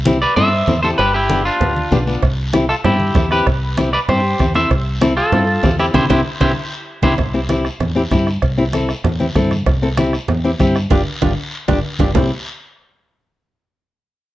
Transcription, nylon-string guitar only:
0.06 C4 E4 G4
0.37 C4 E4 A4
0.68 C4 E4 A4
0.83 C4 E4 G4
1.30 B3 D4 G4
1.61 B3 D4 G4
1.91 B3 D4 G4
2.07 B3 D4 F4
2.53 C4 E4 G4
2.84 C4 E4 G4
3.15 C4 E4 A4
3.31 C4 E4 G4
3.78 C4 E4 G4
4.09 C4 E4 G4
4.39 C4 E4 G4
4.55 C4 E4 A4
5.01 C4 E4 A4
5.32 C4 E4 A4
5.63 C4 E4 G4
5.79 C4 E4 G4
5.94 C4 E4 G4
6.10 C4 E4 G4
6.40 C4 E4 G4
7.03 C4 E4 G4
7.34 C4 E4 G4
7.49 C4 E4 G4
7.95 C4 E4 G4
8.11 C4 E4 G4
8.58 C4 E4 G4
8.74 C4 E4 A4
9.20 C4 E4 G4
9.35 C4 E4 A4
9.82 C4 E4 A4
9.98 C4 E4 G4
10.44 C4 E4 G4
10.60 C4 E4 G4
10.91 D4 F4 G4
11.22 D4 F4 G4
11.68 D4 F4 G4
12.00 D4 F4 G4
12.16 C4 E4 G4

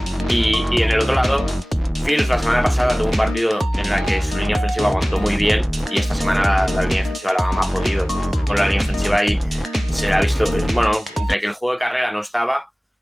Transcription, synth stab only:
0.20 A#3 D#4 D#5
0.53 A#3 D#4 D#5
1.01 A#3 D#4 D#5
1.38 A#3 D#4 D#5
2.09 A#3 D#4 D#5
2.42 A#3 D#4 D#5
2.90 A#3 D#4 D#5
3.27 A#3 D#4 D#5
3.98 A#3 D#4 D#5
4.31 A#3 D#4 D#5
4.79 A#3 D#4 D#5
5.16 A#3 D#4 D#5
5.87 A#3 D#4 D#5
6.20 A#3 D#4 D#5
6.68 A#3 D#4 D#5
7.05 A#3 D#4 D#5
7.76 A#3 D#4 D#5
8.09 A#3 D#4 D#5
8.57 A#3 D#4 D#5
8.94 A#3 D#4 D#5
9.65 A#3 D#4 D#5
9.98 A#3 D#4 D#5
10.46 A#3 D#4 D#5
10.83 A#3 D#4 D#5

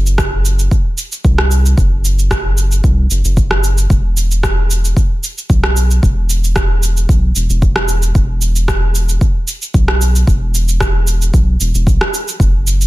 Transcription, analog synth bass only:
Already playing: F#1
1.25 C2
1.77 F#1
2.84 C2
3.11 F#1
3.25 F#1
3.90 E1
5.50 B1
6.03 E1
7.09 B1
7.36 E1
7.50 E1
8.15 E1
9.74 B1
10.27 E1
11.34 B1
11.60 E1
11.75 E1
11.87 B1
12.40 F#1

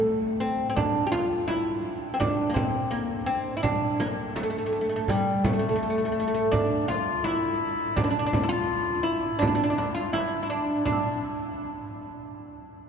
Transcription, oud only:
Already playing: A3
0.40 C4
0.70 C4
0.76 D4
1.07 G4
1.12 F4
1.48 E4
2.14 C4
2.20 D4
2.50 A#3
2.54 C4
2.91 A#3
3.26 C4
3.57 E4
3.63 D4
4.00 A#3
4.36 A3
4.43 A3
4.50 A3
4.58 A3
4.66 A3
4.73 A3
4.81 A3
4.89 A3
4.96 A3
5.09 G3
5.46 A3
5.53 A3
5.59 A3
5.69 A3
5.76 A3
5.83 A3
5.90 A3
5.98 A3
6.05 A3
6.12 A3
6.20 A3
6.28 A3
6.34 A3
6.52 D4
6.88 F4
7.24 E4
7.96 D4
8.04 D4
8.10 D4
8.19 D4
8.26 D4
8.34 D4
8.43 E4
8.49 F4
9.03 E4
9.39 D4
9.47 D4
9.55 D4
9.64 D4
9.70 D4
9.78 D4
9.94 F4
10.13 E4
10.43 E4
10.50 D4
10.85 D4

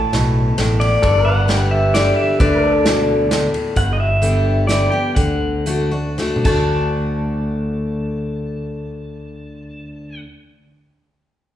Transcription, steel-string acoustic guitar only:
Already playing: A2
0.13 B2
0.58 A2
1.03 G2
1.48 D3 G3 B3 G4
1.95 D3 G3 B3 G4
2.41 D3
2.86 B2
3.31 A2
3.76 G2
4.22 D3 G3 B3 G4
4.68 D3 G3 B3 G4
4.92 B3 G4
5.17 D3
5.66 D3 A3 D4 F#4
5.91 D4 F#4
6.18 D3 A3 D4 F#4
6.45 D3 A3 D4 F#4

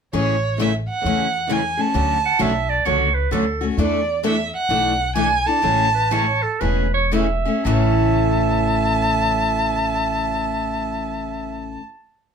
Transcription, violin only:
0.15 C#5
0.61 E5
0.89 F#5
1.52 G#5
1.81 A5
3.80 D5
4.26 E5
4.54 F#5
5.16 G#5
5.47 A5
7.66 A5

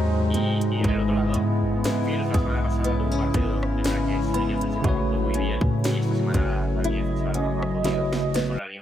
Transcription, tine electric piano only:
Already playing: G#2 G#3 F#4 C5 D#5
0.81 G#2 G#3 E4
0.87 B4 D#5
4.82 C#3 A3 F#4
4.87 B4 C#5
7.83 C#3 A3 F#4 B4 C#5
7.93 D#5

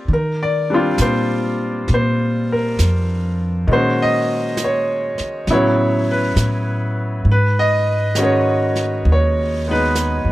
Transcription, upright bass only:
0.08 D#3
0.99 A#2
1.89 A#2
2.79 F2
3.68 A#2
5.20 muted upright bass stroke
5.48 A2
6.36 A2
7.25 G#2
9.05 D#2
10.25 F#2

